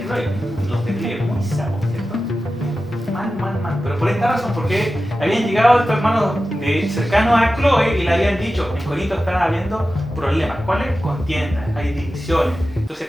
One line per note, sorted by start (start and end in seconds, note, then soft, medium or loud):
0.11 0.19 A#2 loud
0.26 0.34 G2 medium
0.42 0.50 D3 medium
0.58 0.65 G2 medium
0.73 0.85 A#2 loud
0.89 0.97 G3 medium
1.05 1.16 A#3 medium
1.20 1.28 A#2 loud
1.36 1.44 G2 medium
1.51 1.59 D3 medium
1.67 1.75 G2 medium
1.83 1.94 A#2 loud
1.98 2.06 G3 medium
2.14 2.26 A#3 medium
2.30 2.37 A#2 loud
2.45 2.53 G2 medium
2.61 2.69 D3 medium
2.76 2.84 G2 medium
2.92 3.04 A#2 loud
3.08 3.16 G3 medium
3.23 3.35 A#3 medium
3.39 3.47 A#2 loud
3.55 3.62 G2 medium
3.70 3.78 D3 medium
3.86 3.94 G2 medium
4.02 4.13 A#2 loud
4.17 4.25 G3 medium
4.33 4.45 A#3 medium
4.48 4.56 A#2 loud
4.64 4.72 G2 medium
4.80 4.87 D3 medium
4.95 5.03 G2 medium
5.11 5.23 A#2 loud
5.27 5.34 G3 medium
5.42 5.54 A#3 medium
5.58 5.66 A#2 loud
5.73 5.81 G2 medium
5.89 5.97 D3 medium
6.04 6.12 G2 medium
6.20 6.32 D3 medium
6.36 6.44 G3 medium
6.51 6.56 D4 medium
6.67 6.75 G2 medium
6.82 6.94 G3 medium
6.98 7.03 A#2 medium
7.14 7.22 D2 medium
7.29 7.37 A2 medium
7.45 7.53 D2 medium
7.61 7.72 F2 loud
7.76 7.84 D3 medium
7.92 8.00 D2 medium
8.08 8.15 F2 loud
8.23 8.31 D2 medium
8.39 8.47 A2 medium
8.55 8.62 D2 medium
8.70 8.82 F2 loud
8.86 8.94 D3 medium
9.02 9.09 D2 medium
9.17 9.25 F2 loud
9.33 9.41 D2 medium
9.49 9.56 A2 medium
9.64 9.72 D2 medium
9.80 9.91 F2 loud
9.95 10.03 D3 medium
10.11 10.19 D2 medium
10.27 10.34 F2 loud
10.42 10.50 D2 medium
10.58 10.66 A2 medium
10.73 10.81 D2 medium
10.89 11.01 F2 loud
11.05 11.13 D3 medium
11.20 11.28 D2 medium
11.36 11.44 F2 loud
11.51 11.59 D2 medium
11.67 11.75 A2 medium
11.83 11.91 D2 medium
11.98 12.10 F2 loud
12.14 12.22 D3 medium
12.29 12.37 D2 medium
12.45 12.53 F2 loud
12.60 12.69 D2 medium
12.76 12.84 A2 medium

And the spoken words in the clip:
Chloe. Mm, los de Chloe, muy sapos, ¿cierto? Mal, mal, mal. Pero por esta razón, porque habían llegado estos hermanos de, cercanos a Chloe y le habían dicho, en Corinto están habiendo problemas. ¿Cuáles? Contiendas, hay divisiones. Entonces